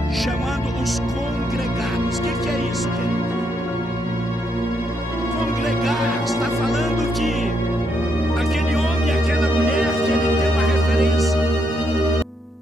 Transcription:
Already playing: D2 D3 A3 F4 E5 A5
0.21 A#1 A#2 A#3 F4 C#5 A5 A#5 C#6 F6 A6
0.98 B5
3.67 F6
4.05 A#1 A#2 A#3 F4 C#5 C#6
5.20 C#6
5.86 C6
5.99 C#5 A5
7.90 D#2 A#3 G4 A#4 D#5 D#6
8.30 A#4 A#5
8.68 F6
9.44 F#6
10.58 C6
11.75 D#2 A#3 G4 D#5 A#5

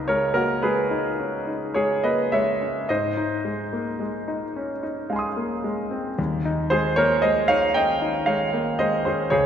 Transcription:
Already playing: C#2 D#4 B4 D#5
0.08 G#3 A#4 C#5
0.34 A#3 F#4 A#4
0.63 G#3 G#4 B4
0.91 D#4
1.19 C#4
1.47 D#4
1.74 G#3 G#4 C#5
2.04 A#3 B4 D#5
2.32 G#3 C#5 E5
2.61 C#4
2.89 G#2 C5 D#5
3.17 D#4
3.45 G#3
3.73 A#3
4.00 G#3
4.28 D#4
4.56 C#4
4.83 D#4
5.10 G#3 F5 G#5
5.16 C6 D#6
5.37 A#3
5.64 G#3
5.91 C4
6.19 D#2
6.45 D#4
6.70 G#3 G#4 C5
6.96 A#3 A#4 C#5
7.22 G#3 C5 D#5
7.48 D#4 C#5 F5
7.74 C#4 D#5 G5
8.02 D#4
8.26 G#3 C#5 F5
8.53 A#3
8.79 G#3 C5 D#5
9.05 C#4 G#4 C5
9.30 C#2 G#4 C#5

